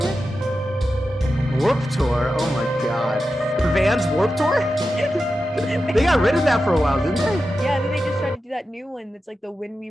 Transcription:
Already playing: G4 D5
0.01 B2 D4, snare, closed hi-hat, tambourine
0.05 G2 B2 D3
0.41 C5, closed hi-hat
0.81 B4, kick, closed hi-hat, tambourine
1.21 C3 D#3 A#3 C4 D#4 G4 C5, kick, closed hi-hat
1.25 A#3
1.59 closed hi-hat, tambourine
1.99 A#4, kick, closed hi-hat, tambourine
2.21 C5
2.39 D5, snare, closed hi-hat, tambourine
2.60 C5
2.80 D5, snare, closed hi-hat
3.01 D#5
3.20 D5, closed hi-hat, tambourine
3.40 D#5
3.56 G#2 G#3 D#4 F4, kick, closed hi-hat
3.61 F3 C4 D#5
3.98 F5, closed hi-hat, tambourine
4.20 G5
4.37 D#5, closed hi-hat, tambourine
4.77 snare, closed hi-hat, tambourine
5.19 F5, closed hi-hat
5.58 G#2 F3 C4, closed hi-hat, tambourine
5.97 G2 F3 G3 C4 D4 C5 G5, kick, closed hi-hat
6.19 D#5
6.36 G5, closed hi-hat, tambourine
6.59 F5
6.76 D5, kick, closed hi-hat, tambourine
6.99 D5
7.15 G2 F3 B3 B4, snare, closed hi-hat, tambourine
7.19 D#5
7.39 D5
7.58 C5, snare, closed hi-hat
7.80 B4
7.97 C5, closed hi-hat, tambourine
8.19 A#4

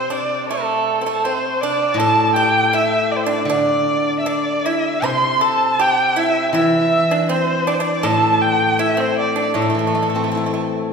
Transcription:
Already playing: C3 C5
0.10 D4 D5
0.49 A3 A4
1.01 C4
1.06 A3
1.24 C4 C5
1.61 D4 D5
1.94 A2 A5
2.00 A4
2.35 G4 G5
2.73 E4 E5
3.12 D5
3.17 C5
3.24 D4 D5
3.45 D3 D5
3.50 D4
4.20 E5
4.26 D4 D5
4.66 E4 E5
5.02 C3 C5 C6
5.41 A4 A5
5.79 G4 G5
6.16 E4 E5
6.53 E3 E4 E5
7.11 D4
7.29 C4 C5
7.67 D4 D5
7.74 C5
7.80 D4 D5
8.03 A2 A4 A5
8.42 G5
8.79 E4 E5
8.97 C4 C5
9.19 D5
9.36 D4
9.40 D5
9.54 A2 A3
9.59 A3 A4
9.70 A3
9.75 E3
9.79 A3
9.87 A3
9.95 A3
10.03 A3
10.10 A3
10.15 A3 C4
10.24 A3
10.32 A3 E4
10.37 A3
10.46 A3
10.54 A3

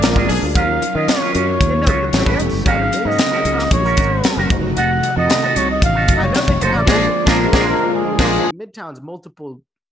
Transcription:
Already playing: D3 A#3 F4 D5
0.02 A#1 G#3 A#3 D4 F4 A#4, muted clean electric guitar stroke, snare, closed hi-hat, high conga
0.16 G#1 D4 G#4 A#4, kick, high conga
0.29 B1 F3 D4 G#4, muted clean electric guitar stroke, open hi-hat
0.42 D2, muted clean electric guitar stroke
0.54 D#2 D#3 F#3 C#4 D#4 F4 A#4 F5, kick, closed hi-hat, muted conga
0.69 muted clean electric guitar stroke
0.82 muted clean electric guitar stroke, closed hi-hat, muted conga
0.95 D#3 F#3 C#4 F4 D#5
1.08 C#5, muted clean electric guitar stroke, snare, closed hi-hat, high conga
1.21 F#3 C#4 F4
1.34 F#2 F#3 C#4 F4 C#5, closed hi-hat
1.47 muted clean electric guitar stroke
1.61 D#2, kick, closed hi-hat, muted conga
1.74 muted clean electric guitar stroke
1.87 C#2 F#3 C#4 F4, kick, closed hi-hat, muted conga
2.00 muted clean electric guitar stroke
2.13 A1 C#3 G3 A3 B3 C#4 E4 G4 A4, muted clean electric guitar stroke, snare, closed hi-hat, high conga
2.26 A1 C#4 G4 B4, kick, high conga
2.40 E1, closed hi-hat
2.53 F#1, muted clean electric guitar stroke
2.65 G#1 F#3 G#3 A#3 C#4 D#4 F#4 G#4 A#4 F5, kick, closed hi-hat, muted conga
2.79 muted clean electric guitar stroke
2.92 muted clean electric guitar stroke, closed hi-hat, muted conga
3.05 G#2 C#4 F#4 A#4 D#5
3.19 muted clean electric guitar stroke, snare, closed hi-hat, high conga
3.31 C#4 F#4 A#4
3.45 C#2 C#4 F#4 A#4, closed hi-hat
3.59 muted clean electric guitar stroke, snare
3.71 A#1 C#5, muted clean electric guitar stroke, kick, closed hi-hat
3.85 C#4 F#4 A#4
3.97 G#1 C#4 F#4 A#4, kick, closed hi-hat, muted conga
4.12 muted clean electric guitar stroke
4.24 muted clean electric guitar stroke, snare, closed hi-hat, high conga
4.37 F#1 C#4 F#4 A#4, high conga
4.49 F1 C3 D#3 F3 A3 D#4 F#4, muted clean electric guitar stroke, kick, closed hi-hat
4.63 F#1, muted clean electric guitar stroke
4.76 F1 D#4 F#4 A4 F#5, closed hi-hat, muted conga
4.91 muted clean electric guitar stroke
5.03 muted clean electric guitar stroke, closed hi-hat, muted conga
5.16 F2 D#4 F#4 A4 D#5
5.30 snare, closed hi-hat, high conga
5.43 D#4 F#4 A4
5.55 C2 D#4 F#4 A4 C#5, closed hi-hat
5.69 D#5, muted clean electric guitar stroke
5.82 A1 F5, muted clean electric guitar stroke, kick, closed hi-hat
5.95 D#4 F#4 A4
6.08 F#1 D#4 F#4 A4, kick, closed hi-hat, muted conga
6.16 D#5
6.22 C#5, muted clean electric guitar stroke
6.35 snare, closed hi-hat, high conga
6.48 F1, muted clean electric guitar stroke, kick, high conga
6.61 F#1 D#4 F#4 A4 C5, closed hi-hat
6.74 A1 D5, muted clean electric guitar stroke
6.86 A#1 D3 F3 G#3 A#3 D4 G#4 D5, kick, snare, crash
6.95 F4
7.26 A#1 F3 G#3 A#3 D4 G#4 A#4, kick, snare
7.34 F4
7.52 A#1 F3 G#3 A#3 D4 G#4, kick, snare
7.61 F4
7.68 A#4
7.95 G#4
8.18 A#1 F3 G#3 A#3 D4 F4 G#4, kick, snare, crash
8.26 D4
8.45 G#3

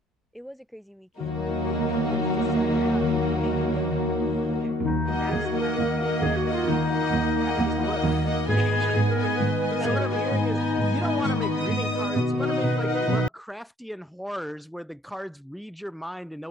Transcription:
1.19 D#2 D#3 F#3 A#3 D#4 F#4 A#4
1.34 A#3
1.49 D#4
1.65 F#4
1.80 A#4
1.96 F#4
2.11 D#3
2.26 A#3
2.41 D#4
2.56 F#4
2.71 A#4
2.86 F#4
3.01 D#3
3.16 A#3
3.31 D#4
3.46 F#4
3.61 A#4
3.76 F#4
3.91 D#3
4.07 A#3
4.21 D#4
4.37 F#4
4.53 A#4
4.68 F#4
4.84 D#2 D#3 D#4
5.07 A#3 F#4 D#5 F#5
5.30 D#2 D#4 G#4
5.46 F#4
5.52 A#3 A#4 D#5
5.56 F#5
5.61 A#4
5.75 D#2 A#3 A#4
5.99 A#3 F#4 D#5 F#5
6.22 D#2 D#4 G#4
6.37 F#4
6.44 A#3 A#4 D#5 F#5
6.53 F4
6.68 D#2 D#3 D#4
6.90 A#3 F#4 D#5 F#5
7.12 D#2 D#4
7.36 A#3 A#4 D#5 F#5
7.59 D#2 A#3
7.81 A#3 F#4 D#5 F#5
8.03 D#2 D#4
8.25 A#3 A#4 D#5 F#5
8.47 G#2 B3 G#4 D#5 G#5
8.71 B3 D#5 G#5
8.93 G#2 D#4 G#4
9.10 A#4
9.16 B3 D#5 G#5
9.24 G#4
9.37 G#2 D#3 B4
9.61 B3 G#4 D#5 G#5
9.71 A#4
9.83 G#2 D#4 G#4
9.99 F#4
10.07 B3 D#5 G#5
10.15 G#4
10.31 G#2 D#4
10.53 B3 G#4 D#5 G#5
10.77 G#2 D#4 G#5
11.00 B3 D#5
11.24 G#2 D#3 C#6
11.41 B5
11.47 B3 G#4 D#5
11.56 D#6
11.70 G#2 D#4 D#6
11.94 B3 G#4 D#5
12.15 B2 F#4
12.39 D#4 F#4 D#5 F#5
12.62 B2 D#4 B4
12.78 A#4
12.86 D#4 D#5 F#5
12.94 B4
13.08 B2 F#3 B4

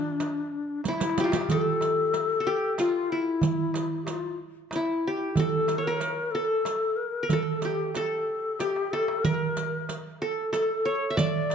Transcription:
Already playing: D4 F4 G4
0.20 riq, darbuka tek
0.84 E4, riq, darbuka tek
0.88 E4
0.93 darbuka ka
1.00 riq, darbuka tek
1.09 darbuka ka
1.18 G4, riq, darbuka tek
1.24 F4, darbuka ka
1.32 G4, riq, darbuka tek
1.41 darbuka ka
1.49 G#4 A4, riq, darbuka dum
1.62 A4
1.81 riq, darbuka tek
2.14 riq, darbuka tek
2.40 A4
2.47 G4
2.78 F4, riq, darbuka tek
3.10 E4
3.41 riq, darbuka dum
3.74 riq, darbuka tek
4.04 G4, riq, darbuka tek
4.09 F4
4.70 E4, riq, darbuka tek
4.76 E4
5.07 G4
5.34 A4, riq, darbuka dum
5.39 A4
5.68 riq, darbuka tek
5.78 C#5
5.83 A#4
5.87 A#4
6.01 riq, darbuka tek
6.31 A4
6.65 riq, darbuka tek
6.96 A#4
7.23 A#4
7.29 A4, riq, darbuka dum
7.33 A4
7.56 A4
7.61 G4, riq, darbuka tek
7.95 A4, riq, darbuka tek
8.27 darbuka ka
8.60 G4, riq, darbuka tek
8.76 darbuka ka
8.91 A4, darbuka tek
9.08 darbuka ka
9.24 A#4, riq, darbuka dum
9.57 riq, darbuka tek
9.89 riq, darbuka tek
10.21 A4
10.53 A4, riq, darbuka tek
10.85 C#5
11.10 E5
11.17 D5, riq, darbuka dum
11.50 riq, darbuka tek

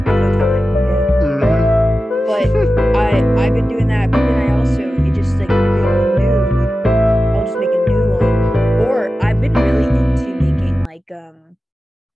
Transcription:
0.06 G1 G3 F4 A4 B4
0.39 G3 F4 A4 C5 D5
0.75 B1 D5
1.08 B1
1.41 A1 A3 E4 G4 C5 E5
2.10 C5
2.44 G#1
2.62 B4
2.76 A1 A3 E4 G4 B4 C5
3.12 A1 A3 C4 E4 G4 B4
3.80 A1
4.13 C2 B3 C4 D4 D5
4.20 E4
4.47 B1
4.98 D2
5.15 F#1
5.49 G1 G3 F4 A4 B4
5.82 G3 F4 A4 C5 D5
6.17 B1 D5
6.51 B1
6.84 A1 A3 E4 G4 C5 E5
7.55 C5
7.87 G#1 B4
8.05 B4
8.20 A1 A3 E4 G4 B4 C5
8.54 A1 A3 E4 G4 B4 D5
9.22 A1
9.55 C2 B3 C4 E4 D5
9.90 B1
10.40 D2
10.58 F#1

